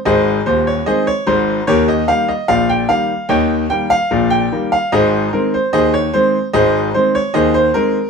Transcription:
<<
  \new Staff \with { instrumentName = "Grand piano" } { \time 2/4 \key aes \major \tempo 4 = 74 <aes' c'' ees''>8 c''16 des''16 <aes' c'' ees''>16 des''16 c''8 | <g' bes' des''>16 ees''16 f''16 ees''16 f''16 g''16 f''8 | <des'' ees'' g''>8 g''16 f''8 g''8 f''16 | <aes' c'' ees''>8 bes'16 c''16 <aes' c'' ees''>16 des''16 c''8 |
<aes' c'' ees''>8 c''16 des''16 <aes' c'' ees''>16 c''16 bes'8 | }
  \new Staff \with { instrumentName = "Grand piano" } { \clef bass \time 2/4 \key aes \major <aes,, aes,>8 <ees,, ees,>8 <ees aes c'>8 <aes,, aes,>8 | <ees, ees>8 <ees g bes>8 <bes,, bes,>8 <ees g bes>8 | <ees, ees>8 <ees g bes>8 <bes,, bes,>8 <ees g bes>8 | <aes,, aes,>8 <ees aes c'>8 <ees, ees>8 <ees aes c'>8 |
<aes,, aes,>8 <ees aes c'>8 <ees, ees>8 <ees aes c'>8 | }
>>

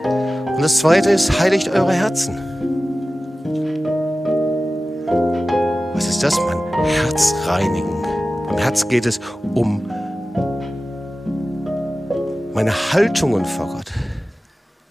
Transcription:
<<
  \new Staff \with { instrumentName = "Felt piano" } { \time 4/4 \key aes \major \tempo 4 = 70 << { aes''8 g''8 f''8 ees''8 f''4. r8 | r8 ees''8 ees''4 f''8 aes''4 c'''8 | bes''8 aes''8 bes''8 aes''8 aes''4. ges''8 | \key des \major f''4. ees''8 des''8 ees''8 f''8 aes''8 | } \\ { <aes' c'' ees''>8 g'8 f'8 ees'8 <f' aes' c''>4. r8 | r8 ees'8 r4 <f' aes' c''>8 <aes' c''>4 c''8 | <bes' ees''>8 aes'8 bes'8 aes'8 <aes' c'' ees''>4. r8 | <aes' des''>2 <f' aes'>2 | } >> }
  \new Staff \with { instrumentName = "Felt piano" } { \clef bass \time 4/4 \key aes \major c4 <aes c' ees'>4 des4 <c' des' f'>4 | ees4 <bes ees' g'>4 f,4 <f aes>4 | ees,4 <ees aes bes>4 aes,4 <ges aes c'>4 | \key des \major des,4 <f aes des'>4 r4 <f aes des'>4 | }
>>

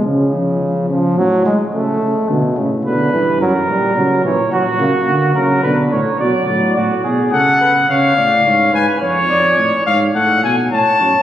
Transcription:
<<
  \new Staff \with { instrumentName = "Cornet" } { \time 4/4 \key fis \phrygian \tempo 4 = 107 r1 | r1 | r1 | r4 fis''4 eis''4. gis''8 |
cis''4. eis''8 fis''8 gis''8 a''4 | }
  \new Staff \with { instrumentName = "Flugelhorn" } { \time 4/4 \key fis \phrygian r1 | r4 b'4 ais'4. cis''8 | fis'4. ais'8 b'8 cis''8 d''4 | fis'8 gis'8 a'8 b'8 cis''8 d''8 cis''8 b'8 |
cis''8 d''8 d''8 cis''8 a'8 r8 cis''8 cis''8 | }
  \new Staff \with { instrumentName = "Trombone" } { \clef bass \time 4/4 \key fis \phrygian cis4. eis8 fis8 gis8 a4 | b,8 cis8 d8 e8 fis8 g8 fis8 e8 | fis8 ais8 ais8 fis8 d8 r8 fis8 fis8 | r1 |
r1 | }
  \new Staff \with { instrumentName = "Tuba" } { \clef bass \time 4/4 \key fis \phrygian cis8 eis8 eis8 cis8 a,8 r8 cis8 cis8 | d8 a,8 b,8 g,8 fis,8 ais,8 cis8 ais,8 | ais,8 cis8 d8 cis8 b,8 a,8 b,8 a,8 | a,8 b,8 cis4 cis8 a,8 gis,8 gis,8 |
eis,8 eis,8 a,8 gis,8 a,8 b,8 a,8 fis,8 | }
>>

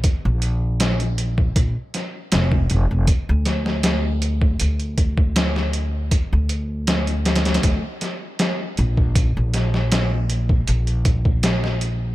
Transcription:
<<
  \new Staff \with { instrumentName = "Upright bass" } { \clef bass \time 4/4 \key bes \lydian \tempo 4 = 79 r16 bes,,4.~ bes,,16 bes,,16 r8. f,,8 f,,16 f,,16 | r16 d,4.~ d,16 d,2 | r16 d,4.~ d,16 d,16 r4 r16 bes,,8~ | bes,,16 bes,,4.~ bes,,16 bes,,2 | }
  \new DrumStaff \with { instrumentName = "Drums" } \drummode { \time 4/4 <hh bd>8 hh8 <hh sn>16 hh16 hh16 bd16 <hh bd>8 <hh sn>8 <hh sn>16 bd16 hh8 | <hh bd>8 <hh sn>16 sn16 <hh sn>8 hh16 bd16 hh16 hh16 <hh bd>16 bd16 <hh sn>16 sn16 hh8 | <hh bd>8 hh8 <hh sn>16 hh16 <hh sn>32 <hh sn>32 <hh sn>32 <hh sn>32 <hh bd>8 <hh sn>8 <hh sn>8 hh16 bd16 | <hh bd>8 <hh sn>16 sn16 <hh sn>8 hh16 bd16 hh16 hh16 <hh bd>16 bd16 <hh sn>16 sn16 hh8 | }
>>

